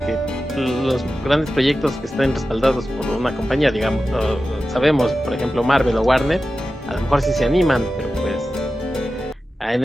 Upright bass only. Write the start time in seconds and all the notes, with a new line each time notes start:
Already playing: E2
1.05 A1
2.24 E1
3.42 A1
3.80 B1
4.20 C#2
4.59 D2
5.77 A1
6.95 E1
7.74 A1
8.13 D2